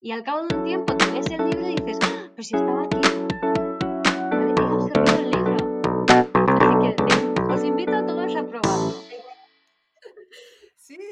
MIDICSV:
0, 0, Header, 1, 4, 480
1, 0, Start_track
1, 0, Key_signature, 3, "major"
1, 0, Tempo, 508475
1, 473, Time_signature, 4, 2, 24, 8
1, 10311, End_track
2, 0, Start_track
2, 0, Title_t, "Synth keys"
2, 0, Program_c, 0, 88
2, 471, Note_on_c, 0, 54, 83
2, 473, Note_on_c, 0, 61, 74
2, 474, Note_on_c, 0, 64, 76
2, 476, Note_on_c, 0, 69, 92
2, 735, Note_off_c, 0, 54, 0
2, 736, Note_off_c, 0, 61, 0
2, 736, Note_off_c, 0, 64, 0
2, 737, Note_off_c, 0, 69, 0
2, 831, Note_on_c, 0, 54, 81
2, 833, Note_on_c, 0, 61, 77
2, 834, Note_on_c, 0, 64, 75
2, 836, Note_on_c, 0, 69, 89
2, 1182, Note_off_c, 0, 54, 0
2, 1183, Note_off_c, 0, 61, 0
2, 1184, Note_off_c, 0, 64, 0
2, 1185, Note_off_c, 0, 69, 0
2, 1311, Note_on_c, 0, 54, 83
2, 1312, Note_on_c, 0, 61, 77
2, 1314, Note_on_c, 0, 64, 76
2, 1315, Note_on_c, 0, 69, 92
2, 2012, Note_off_c, 0, 54, 0
2, 2013, Note_off_c, 0, 61, 0
2, 2014, Note_off_c, 0, 64, 0
2, 2014, Note_off_c, 0, 69, 0
2, 2390, Note_on_c, 0, 54, 84
2, 2392, Note_on_c, 0, 61, 77
2, 2394, Note_on_c, 0, 64, 76
2, 2395, Note_on_c, 0, 68, 93
2, 2654, Note_off_c, 0, 54, 0
2, 2655, Note_off_c, 0, 61, 0
2, 2656, Note_off_c, 0, 64, 0
2, 2657, Note_off_c, 0, 68, 0
2, 2751, Note_on_c, 0, 54, 83
2, 2752, Note_on_c, 0, 61, 73
2, 2753, Note_on_c, 0, 64, 75
2, 2756, Note_on_c, 0, 69, 88
2, 3102, Note_off_c, 0, 54, 0
2, 3103, Note_off_c, 0, 61, 0
2, 3103, Note_off_c, 0, 64, 0
2, 3105, Note_off_c, 0, 69, 0
2, 3114, Note_on_c, 0, 81, 73
2, 3231, Note_on_c, 0, 54, 84
2, 3233, Note_on_c, 0, 61, 79
2, 3235, Note_on_c, 0, 64, 79
2, 3237, Note_on_c, 0, 69, 93
2, 3337, Note_off_c, 0, 81, 0
2, 3355, Note_on_c, 0, 76, 74
2, 3495, Note_off_c, 0, 54, 0
2, 3496, Note_off_c, 0, 61, 0
2, 3497, Note_off_c, 0, 64, 0
2, 3498, Note_off_c, 0, 69, 0
2, 3592, Note_on_c, 0, 54, 80
2, 3593, Note_on_c, 0, 61, 71
2, 3595, Note_on_c, 0, 64, 74
2, 3596, Note_on_c, 0, 66, 87
2, 3801, Note_off_c, 0, 76, 0
2, 3834, Note_on_c, 0, 78, 71
2, 4060, Note_off_c, 0, 54, 0
2, 4072, Note_on_c, 0, 54, 90
2, 4073, Note_off_c, 0, 61, 0
2, 4073, Note_on_c, 0, 59, 81
2, 4074, Note_off_c, 0, 64, 0
2, 4075, Note_off_c, 0, 66, 0
2, 4075, Note_on_c, 0, 62, 83
2, 4077, Note_on_c, 0, 69, 97
2, 4280, Note_off_c, 0, 78, 0
2, 4553, Note_off_c, 0, 54, 0
2, 4553, Note_off_c, 0, 59, 0
2, 4554, Note_off_c, 0, 62, 0
2, 4555, Note_off_c, 0, 69, 0
2, 4671, Note_on_c, 0, 54, 82
2, 4673, Note_on_c, 0, 59, 76
2, 4674, Note_on_c, 0, 62, 77
2, 4676, Note_on_c, 0, 69, 90
2, 5022, Note_off_c, 0, 54, 0
2, 5023, Note_off_c, 0, 59, 0
2, 5024, Note_off_c, 0, 62, 0
2, 5025, Note_off_c, 0, 69, 0
2, 5151, Note_on_c, 0, 54, 86
2, 5152, Note_on_c, 0, 59, 79
2, 5154, Note_on_c, 0, 62, 78
2, 5156, Note_on_c, 0, 69, 95
2, 5852, Note_off_c, 0, 54, 0
2, 5853, Note_off_c, 0, 59, 0
2, 5854, Note_off_c, 0, 62, 0
2, 5855, Note_off_c, 0, 69, 0
2, 6230, Note_on_c, 0, 54, 84
2, 6232, Note_on_c, 0, 59, 78
2, 6234, Note_on_c, 0, 62, 77
2, 6235, Note_on_c, 0, 69, 92
2, 6494, Note_off_c, 0, 54, 0
2, 6495, Note_off_c, 0, 59, 0
2, 6496, Note_off_c, 0, 62, 0
2, 6497, Note_off_c, 0, 69, 0
2, 6590, Note_on_c, 0, 54, 79
2, 6592, Note_on_c, 0, 59, 78
2, 6593, Note_on_c, 0, 62, 75
2, 6595, Note_on_c, 0, 69, 90
2, 6942, Note_off_c, 0, 54, 0
2, 6943, Note_off_c, 0, 59, 0
2, 6943, Note_off_c, 0, 62, 0
2, 6944, Note_off_c, 0, 69, 0
2, 7071, Note_on_c, 0, 54, 84
2, 7072, Note_on_c, 0, 59, 78
2, 7074, Note_on_c, 0, 62, 76
2, 7075, Note_on_c, 0, 69, 92
2, 7335, Note_off_c, 0, 54, 0
2, 7335, Note_off_c, 0, 59, 0
2, 7336, Note_off_c, 0, 62, 0
2, 7337, Note_off_c, 0, 69, 0
2, 7431, Note_on_c, 0, 54, 82
2, 7432, Note_on_c, 0, 59, 73
2, 7434, Note_on_c, 0, 62, 72
2, 7436, Note_on_c, 0, 69, 88
2, 7957, Note_off_c, 0, 54, 0
2, 7958, Note_off_c, 0, 59, 0
2, 7959, Note_off_c, 0, 62, 0
2, 7960, Note_off_c, 0, 69, 0
2, 8153, Note_on_c, 0, 61, 74
2, 8153, Note_on_c, 0, 69, 91
2, 8154, Note_on_c, 0, 54, 79
2, 8154, Note_on_c, 0, 64, 77
2, 8376, Note_off_c, 0, 69, 0
2, 8377, Note_off_c, 0, 54, 0
2, 8377, Note_off_c, 0, 61, 0
2, 8377, Note_off_c, 0, 64, 0
2, 10311, End_track
3, 0, Start_track
3, 0, Title_t, "Picked electric bass"
3, 0, Program_c, 1, 34
3, 4313, Note_on_c, 1, 35, 96
3, 4580, Note_off_c, 1, 35, 0
3, 4672, Note_on_c, 1, 38, 95
3, 4850, Note_off_c, 1, 38, 0
3, 5033, Note_on_c, 1, 35, 88
3, 5211, Note_off_c, 1, 35, 0
3, 5514, Note_on_c, 1, 35, 84
3, 5692, Note_off_c, 1, 35, 0
3, 5753, Note_on_c, 1, 47, 92
3, 5842, Note_off_c, 1, 47, 0
3, 5993, Note_on_c, 1, 35, 89
3, 6082, Note_off_c, 1, 35, 0
3, 6113, Note_on_c, 1, 36, 86
3, 6202, Note_off_c, 1, 36, 0
3, 6233, Note_on_c, 1, 35, 100
3, 6500, Note_off_c, 1, 35, 0
3, 6591, Note_on_c, 1, 37, 86
3, 6770, Note_off_c, 1, 37, 0
3, 6952, Note_on_c, 1, 35, 92
3, 7130, Note_off_c, 1, 35, 0
3, 8153, Note_on_c, 1, 33, 90
3, 8376, Note_off_c, 1, 33, 0
3, 10311, End_track
4, 0, Start_track
4, 0, Title_t, "Drums"
4, 472, Note_on_c, 9, 36, 107
4, 567, Note_off_c, 9, 36, 0
4, 832, Note_on_c, 9, 36, 96
4, 926, Note_off_c, 9, 36, 0
4, 947, Note_on_c, 9, 38, 87
4, 952, Note_on_c, 9, 39, 110
4, 1041, Note_off_c, 9, 38, 0
4, 1046, Note_off_c, 9, 39, 0
4, 1193, Note_on_c, 9, 36, 91
4, 1287, Note_off_c, 9, 36, 0
4, 1435, Note_on_c, 9, 36, 76
4, 1529, Note_off_c, 9, 36, 0
4, 1674, Note_on_c, 9, 36, 89
4, 1768, Note_off_c, 9, 36, 0
4, 1905, Note_on_c, 9, 38, 80
4, 1910, Note_on_c, 9, 39, 99
4, 2000, Note_off_c, 9, 38, 0
4, 2004, Note_off_c, 9, 39, 0
4, 2752, Note_on_c, 9, 36, 96
4, 2847, Note_off_c, 9, 36, 0
4, 2868, Note_on_c, 9, 38, 92
4, 2873, Note_on_c, 9, 39, 111
4, 2962, Note_off_c, 9, 38, 0
4, 2967, Note_off_c, 9, 39, 0
4, 3113, Note_on_c, 9, 36, 86
4, 3208, Note_off_c, 9, 36, 0
4, 3355, Note_on_c, 9, 36, 78
4, 3450, Note_off_c, 9, 36, 0
4, 3594, Note_on_c, 9, 36, 85
4, 3689, Note_off_c, 9, 36, 0
4, 3826, Note_on_c, 9, 38, 82
4, 3831, Note_on_c, 9, 39, 103
4, 3920, Note_off_c, 9, 38, 0
4, 3925, Note_off_c, 9, 39, 0
4, 4313, Note_on_c, 9, 36, 109
4, 4407, Note_off_c, 9, 36, 0
4, 4672, Note_on_c, 9, 36, 97
4, 4766, Note_off_c, 9, 36, 0
4, 4787, Note_on_c, 9, 38, 90
4, 4792, Note_on_c, 9, 39, 113
4, 4882, Note_off_c, 9, 38, 0
4, 4886, Note_off_c, 9, 39, 0
4, 5033, Note_on_c, 9, 36, 87
4, 5127, Note_off_c, 9, 36, 0
4, 5274, Note_on_c, 9, 36, 78
4, 5369, Note_off_c, 9, 36, 0
4, 5514, Note_on_c, 9, 36, 89
4, 5608, Note_off_c, 9, 36, 0
4, 5745, Note_on_c, 9, 38, 82
4, 5749, Note_on_c, 9, 39, 106
4, 5839, Note_off_c, 9, 38, 0
4, 5844, Note_off_c, 9, 39, 0
4, 6591, Note_on_c, 9, 36, 95
4, 6686, Note_off_c, 9, 36, 0
4, 6707, Note_on_c, 9, 38, 92
4, 6712, Note_on_c, 9, 39, 111
4, 6801, Note_off_c, 9, 38, 0
4, 6806, Note_off_c, 9, 39, 0
4, 6952, Note_on_c, 9, 36, 90
4, 7047, Note_off_c, 9, 36, 0
4, 8152, Note_on_c, 9, 49, 84
4, 8153, Note_on_c, 9, 36, 98
4, 8247, Note_off_c, 9, 36, 0
4, 8247, Note_off_c, 9, 49, 0
4, 10311, End_track
0, 0, End_of_file